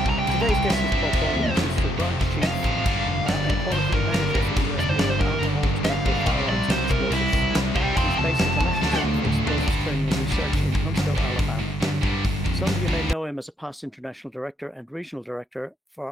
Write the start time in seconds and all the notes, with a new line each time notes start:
Already playing: C2 C3 G3 C4 E4
0.06 C3 G3 A#5, kick
0.19 G5
0.27 C2 C3 G3 C4 E4 G5, crash
0.42 A#5
0.49 C2 C3 G3 G5, kick
0.70 C2 C3 G3 E5, snare, crash
0.82 snare
0.92 G2 C3 G3 C4, kick
1.13 F1 F2 C3 F3 A3 C4, kick, crash
1.34 D2 F2 C3
1.56 F1 F2 C3, snare, crash
1.77 F2 C3, kick
1.97 F1 F2 C3 F3 A3, crash
2.02 C4
2.19 F1 F2 C3, kick
2.42 F1 F2 C3 F5, snare, crash
2.63 A1 F2 C3 F3, kick
2.85 G1 G2 D3 G3 A#3 D4, kick, crash
3.06 F1 G2 D3
3.27 G1 G2 D3 D5, snare, crash
3.49 G2 D3 D5, kick
3.70 G1 G2 D3 G3 A#3 D4 C5, crash
3.92 G1 G2 D3 A#4, kick
4.13 G1 G2 D3, snare, crash
4.34 G1 G2 D3 G3, kick
4.56 G1 G2 D3 G3 A#3 D4, kick, crash
4.78 F1 G2 D3 D5
4.89 C5
4.98 G1 G2 D3 D5, snare, crash
5.10 C5
5.20 G2 D3 A#4, kick
5.41 G1 G2 D3 G3 A#3 D4, crash
5.63 G1 G2 D3, kick
5.84 G1 G2 D3 F5, snare, crash
6.06 G1 G2 D3 G3, kick
6.26 C2 C3 G3 C4 E4, kick, crash
6.46 A#1 C3 G3 D5
6.68 C2 C3 G3 C5, snare, crash
6.82 snare
6.90 C3 G3 A#4, kick
7.11 C2 C3 G3 C4 E4, crash
7.32 C2 C3 G3, kick
7.54 C2 C3 G3, snare, crash
7.75 C2 C3 G3 C4 D5 G5, kick
7.95 F1 F2 C3 F3 A3 C4 F4 G5 C6, kick, crash
8.17 D2 F2 C3 A5
8.38 F1 F2 C3, snare, crash
8.51 snare
8.60 F2 C3, kick
8.81 D2 D3 A3 D4 F4, snare
8.93 snare
9.02 D2 D3 A3
9.14 high tom
9.24 D2 D3 A3, mid tom
9.45 D2 D3 A3 D4, floor tom
9.58 floor tom
9.65 G1 G2 D3 G3, kick, open hi-hat
9.87 G2 D3
10.08 C2 G2 D3, snare, open hi-hat
10.29 D2 G2 D3 G3, kick
10.51 G1 G2 D3, kick, open hi-hat
10.72 G1 G2 D3, kick
10.94 G1 G2 D3, snare, open hi-hat
11.15 G1 G2 D3 G3, kick
11.37 G1 G2 D3, kick, open hi-hat
11.59 G1 G2 D3
11.80 G2 D3, snare, open hi-hat
12.01 G2 D3 G3, kick
12.23 G1 G2 D3, kick, open hi-hat
12.44 F2 G2 D3, kick
12.65 G1 G2 D3, snare, open hi-hat
12.86 D2 G2 D3 G3, kick
13.07 C2 C3 G3 C4, kick, open hi-hat